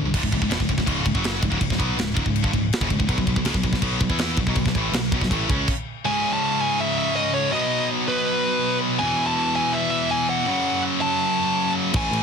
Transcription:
0.05 G2 D3
0.14 C#1 C#2 G#2, kick, crash
0.23 C#1 C#2 G#2, kick
0.32 C#1 C#2 G#2, kick, crash
0.41 C#1 C#2 G#2, kick
0.49 E1 E2 B2, snare, crash
0.59 C#1 C#2 G#2, kick
0.69 C#1 C#2 G#2, kick, crash
0.78 C#1 C#2 G#2, kick, snare
0.86 C#1 C#2 G#2 C#3, kick, crash
1.05 C#1 C#2 G#2, kick, crash
1.14 F#1 F#2 C#3 F#3, kick
1.24 snare, crash
1.42 C#1 C#2 G#2, kick, crash
1.50 C#1 C#2 G#2, kick
1.61 C#1 C#2 G#2, kick, crash
1.70 C#1 C#2 G#2, kick, snare
1.78 B1 B2 F#3 B3, kick, crash
1.97 C#1 C#2 G#2, snare, crash
2.14 C#1 C#2 G#2, kick, crash
2.25 C#1 C#2 G#2, kick
2.36 crash
2.44 G1 G2 D3, kick
2.53 C#1 C#2 G#2, kick, crash
2.73 snare, crash
2.80 F#1 F#2 C#3, kick
2.89 C#1 C#2 G#2, kick, crash
2.99 C#1 C#2 G#2, kick
3.08 B1 B2 F#3, kick, crash
3.18 B1 B2 F#3, kick
3.26 B1 B2 F#3, kick, crash
3.36 B1 B2 F#3, kick
3.45 C#2 C#3 G#3, snare, crash
3.54 B1 B2 F#3, kick
3.63 B1 B2 F#3, kick, crash
3.72 B1 B2 F#3, kick, snare
3.82 B1 B2 F#3 B3, kick, crash
4.00 B1 B2 F#3, kick, crash
4.09 E2 E3 B3 E4, kick
4.18 snare, crash
4.36 B1 B2 F#3, kick, crash
4.47 B1 B2 F#3, kick
4.55 B1 B2 F#3, kick, crash
4.66 B1 B2 F#3, kick, snare
4.75 A1 A2 E3 A3, kick, crash
4.92 B1, snare, crash
4.97 B2 F#3
5.12 B1 B2 F#3, kick, crash
5.21 B1 B2 F#3, kick, snare
5.30 A1 A2 E3 A3, kick, crash
5.49 C#2 C#3 G#3 C#4, kick, crash
5.68 kick, crash
6.05 C#2 G#2 C#3 G#5
6.33 A5
6.61 G#5
6.80 E5
6.98 E5
7.16 D#5
7.34 C#5
7.51 B2 F#3 B3 D#5
8.08 B4
8.99 E2 B2 E3 G#5
9.27 A5
9.56 G#5
9.73 E5
9.90 E5
10.11 G#5
10.29 F#5
10.46 F#2 C#3 F#3 F#5
11.01 A5
11.93 A1 A2 E3 A3 G#5, kick, crash
12.11 A1, crash

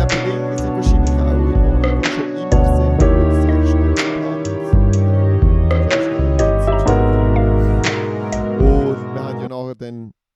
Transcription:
Already playing: B2 B3 D4 F#4 C#5
0.09 clap, closed hi-hat
0.58 C#2, closed hi-hat
0.86 C#2, kick
1.07 closed hi-hat
1.55 B1, kick
1.84 cross-stick
2.04 clap
2.51 D2 B2 B3 D4 F#4 C#5, kick, closed hi-hat
2.98 D#2 D#3 A#3 E4 G4 C#5, kick, closed hi-hat
3.48 D#5
3.96 clap, closed hi-hat
4.45 G2, closed hi-hat
4.73 G2, kick
4.94 D#5, closed hi-hat
5.42 E2, kick
5.71 cross-stick
5.91 E4 C#5, clap
6.19 C#2
6.39 G1 G4 C#5 D#5, closed hi-hat
6.67 G4 E5
6.72 A#5
6.85 G#1 G#2 B2 G#3 B3 F#4 A#4, closed hi-hat
6.89 A#4
7.36 F5
7.84 clap, closed hi-hat
8.32 A#1 D#5, closed hi-hat
8.60 A#1, kick

